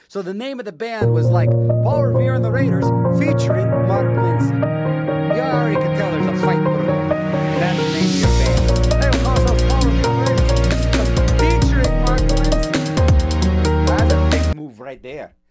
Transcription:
1.01 1.23 A#2 medium
1.01 4.59 F3 medium
1.01 4.59 C#4 medium
1.01 8.19 A#4 medium
1.01 1.22 A#4 medium
1.24 1.45 A#2 medium
1.24 1.45 C5 medium
1.47 1.90 A#2 medium
1.47 1.67 C#5 medium
1.69 1.90 D#5 medium
1.92 2.12 A#2 medium
1.92 2.12 C#5 medium
2.14 2.81 A#2 medium
2.14 2.78 C5 medium
2.60 3.72 C#3 medium
2.82 3.03 A#2 medium
2.82 3.02 A#4 medium
3.04 3.26 A#2 medium
3.04 3.25 C5 medium
3.27 3.71 A#2 medium
3.27 3.48 C#5 medium
3.50 3.70 D#5 medium
3.72 3.93 A#2 medium
3.72 3.93 C#5 medium
3.95 4.63 A#2 medium
3.95 4.15 C5 medium
4.17 4.38 A#4 medium
4.40 4.62 C#3 medium
4.62 4.84 D#3 medium
4.62 8.20 F#3 medium
4.62 6.41 D#4 medium
4.62 4.83 D#5 medium
4.85 5.07 D#3 medium
4.85 5.06 C5 medium
5.08 5.51 D#3 medium
5.08 5.28 C#5 medium
5.30 5.51 D#5 medium
5.52 5.74 D#3 medium
5.52 5.73 C#5 medium
5.75 6.41 D#3 medium
5.75 6.39 C5 medium
6.20 7.33 F#3 medium
6.43 6.63 D#3 loud
6.43 8.22 C#4 medium
6.43 6.63 A#4 medium
6.43 riser medium
6.65 6.87 D#3 medium
6.65 6.86 C5 medium
6.88 7.32 D#3 medium
6.88 7.08 C#5 medium
7.11 7.31 D#5 medium
7.33 7.54 D#3 medium
7.33 7.54 C#5 medium
7.56 8.23 D#3 medium
7.56 7.76 C5 medium
7.78 7.99 A#4 medium
8.00 8.23 F#3 medium
8.23 8.56 A#1 loud
8.23 8.45 A#2 loud
8.23 11.81 F3 medium
8.23 11.81 C#4 medium
8.23 8.44 A#4 medium
8.23 11.81 A#4 medium
8.23 closed hi-hat medium
8.23 crash loud
8.23 impact medium
8.46 8.67 A#2 medium
8.46 8.66 C5 medium
8.46 closed hi-hat medium
8.57 9.33 A#1 loud
8.57 closed hi-hat medium
8.68 9.12 A#2 medium
8.68 8.89 C#5 medium
8.68 closed hi-hat medium
8.76 closed hi-hat medium
8.84 closed hi-hat soft
8.91 9.11 D#5 medium
8.91 closed hi-hat medium
9.02 closed hi-hat medium
9.13 9.34 A#2 medium
9.13 9.34 C#5 medium
9.13 finger snap loud
9.13 snare loud
9.13 closed hi-hat medium
9.25 closed hi-hat medium
9.36 9.47 A#1 loud
9.36 10.02 A#2 medium
9.36 10.00 C5 medium
9.36 closed hi-hat medium
9.47 10.02 A#1 loud
9.47 closed hi-hat medium
9.59 closed hi-hat medium
9.70 closed hi-hat medium
9.81 10.94 C#3 medium
9.81 closed hi-hat medium
10.04 10.24 A#2 loud
10.04 10.24 A#4 medium
10.04 closed hi-hat medium
10.26 10.48 A#2 medium
10.26 10.47 C5 medium
10.26 closed hi-hat medium
10.38 11.13 A#1 loud
10.38 closed hi-hat medium
10.49 10.93 A#2 medium
10.49 10.69 C#5 medium
10.49 closed hi-hat medium
10.56 closed hi-hat medium
10.64 closed hi-hat soft
10.71 10.92 D#5 medium
10.71 finger snap medium
10.71 snare loud
10.71 open hi-hat medium
10.83 closed hi-hat medium
10.94 11.15 A#2 medium
10.94 11.14 C#5 medium
10.94 finger snap loud
10.94 snare loud
10.94 closed hi-hat medium
11.05 closed hi-hat medium
11.17 11.27 A#1 loud
11.17 11.84 A#2 medium
11.17 11.37 C5 medium
11.17 closed hi-hat medium
11.28 11.60 A#1 loud
11.28 closed hi-hat medium
11.39 11.60 A#4 medium
11.39 closed hi-hat medium
11.50 closed hi-hat medium
11.61 11.83 A#1 loud
11.61 11.84 C#3 medium
11.61 closed hi-hat medium
11.84 12.17 D#1 loud
11.84 12.05 D#3 medium
11.84 14.53 F#3 medium
11.84 13.63 D#4 medium
11.84 14.53 A#4 medium
11.84 12.05 D#5 loud
11.84 closed hi-hat medium
12.07 12.28 D#3 medium
12.07 12.27 C5 medium
12.07 closed hi-hat medium
12.18 12.61 D#1 loud
12.18 closed hi-hat medium
12.29 12.72 D#3 medium
12.29 12.50 C#5 medium
12.29 closed hi-hat medium
12.37 closed hi-hat medium
12.44 closed hi-hat soft
12.52 12.72 D#5 medium
12.52 closed hi-hat medium
12.63 closed hi-hat medium
12.74 12.95 D#3 loud
12.74 12.95 C#5 medium
12.74 finger snap loud
12.74 snare loud
12.74 closed hi-hat medium
12.86 closed hi-hat medium
12.97 13.95 D#2 loud
12.97 13.63 D#3 medium
12.97 13.61 C5 medium
12.97 closed hi-hat medium
13.08 kick loud
13.08 closed hi-hat medium
13.20 closed hi-hat medium
13.31 closed hi-hat medium
13.42 14.53 F#3 medium
13.42 closed hi-hat medium
13.65 13.85 D#3 loud
13.65 14.53 F4 medium
13.65 13.85 A#4 medium
13.65 closed hi-hat medium
13.87 14.09 D#3 medium
13.87 14.08 C5 medium
13.87 closed hi-hat loud
13.99 14.53 D#2 loud
13.99 closed hi-hat medium
14.10 14.53 D#3 medium
14.10 14.30 C#5 medium
14.10 closed hi-hat medium
14.32 14.53 D#5 medium
14.32 finger snap medium
14.32 snare loud
14.32 open hi-hat medium
14.44 closed hi-hat medium

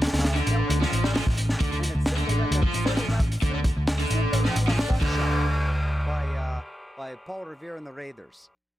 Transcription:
0.02 snare medium
0.02 closed hi-hat medium
0.06 snare medium
0.06 closed hi-hat medium
0.13 0.40 D2 loud
0.13 snare medium
0.13 closed hi-hat medium
0.19 snare medium
0.19 closed hi-hat medium
0.24 snare loud
0.24 closed hi-hat medium
0.36 0.80 D3 medium
0.36 closed hi-hat soft
0.47 0.61 A1 medium
0.47 closed hi-hat medium
0.69 0.83 D2 loud
0.69 closed hi-hat medium
0.81 1.02 F3 medium
0.81 snare soft
0.92 1.19 A1 medium
0.92 closed hi-hat medium
1.04 1.08 G3 medium
1.04 snare medium
1.15 1.23 F3 medium
1.15 snare loud
1.15 open hi-hat medium
1.26 1.53 A1 medium
1.26 kick medium
1.37 closed hi-hat medium
1.49 snare soft
1.60 1.87 D2 medium
1.60 1.71 D3 medium
1.60 kick loud
1.60 closed hi-hat medium
1.72 1.77 D3 medium
1.72 closed hi-hat soft
1.83 closed hi-hat medium
1.95 2.22 D2 medium
2.06 snare loud
2.06 closed hi-hat medium
2.17 2.61 D3 medium
2.17 closed hi-hat soft
2.28 2.42 A1 medium
2.28 closed hi-hat medium
2.51 2.65 D2 medium
2.51 closed hi-hat medium
2.62 2.84 F3 medium
2.62 kick medium
2.74 3.01 A1 medium
2.74 closed hi-hat medium
2.85 2.90 G3 medium
2.85 snare soft
2.96 3.05 F3 medium
2.96 snare loud
2.96 closed hi-hat medium
3.08 3.35 A1 medium
3.08 snare soft
3.19 kick medium
3.19 closed hi-hat medium
3.32 closed hi-hat soft
3.42 3.69 D2 medium
3.42 3.52 D3 medium
3.42 kick loud
3.42 closed hi-hat medium
3.54 3.59 D3 medium
3.64 kick medium
3.64 closed hi-hat medium
3.76 4.03 D2 medium
3.87 snare loud
3.87 closed hi-hat medium
3.99 4.43 D3 medium
3.99 closed hi-hat soft
4.10 4.24 A1 medium
4.10 closed hi-hat medium
4.33 4.47 A1 loud
4.33 closed hi-hat medium
4.45 4.55 F3 medium
4.45 snare soft
4.55 4.83 A1 medium
4.55 closed hi-hat medium
4.67 4.77 F3 medium
4.67 snare medium
4.78 4.89 D4 medium
4.78 snare loud
4.78 open hi-hat medium
4.90 5.01 A1 medium
4.90 kick medium
5.01 6.56 D2 medium
5.01 5.43 D3 medium
5.01 kick loud
5.01 crash medium

